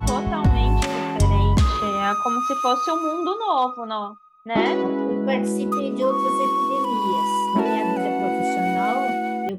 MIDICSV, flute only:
0, 0, Header, 1, 2, 480
1, 0, Start_track
1, 0, Key_signature, 4, "major"
1, 0, Tempo, 750000
1, 1005, Time_signature, 4, 2, 24, 8
1, 6074, End_track
2, 0, Start_track
2, 0, Title_t, "Flute"
2, 0, Program_c, 0, 73
2, 60, Note_on_c, 0, 83, 88
2, 112, Note_off_c, 0, 83, 0
2, 300, Note_on_c, 0, 81, 102
2, 747, Note_off_c, 0, 81, 0
2, 779, Note_on_c, 0, 83, 87
2, 996, Note_off_c, 0, 83, 0
2, 1021, Note_on_c, 0, 87, 114
2, 2427, Note_off_c, 0, 87, 0
2, 3660, Note_on_c, 0, 87, 97
2, 3702, Note_off_c, 0, 87, 0
2, 3853, Note_on_c, 0, 84, 75
2, 3900, Note_on_c, 0, 85, 113
2, 3909, Note_off_c, 0, 84, 0
2, 4380, Note_on_c, 0, 83, 111
2, 4389, Note_off_c, 0, 85, 0
2, 4859, Note_on_c, 0, 81, 110
2, 4869, Note_off_c, 0, 83, 0
2, 5099, Note_on_c, 0, 78, 105
2, 5109, Note_off_c, 0, 81, 0
2, 6074, Note_off_c, 0, 78, 0
2, 6074, End_track
0, 0, End_of_file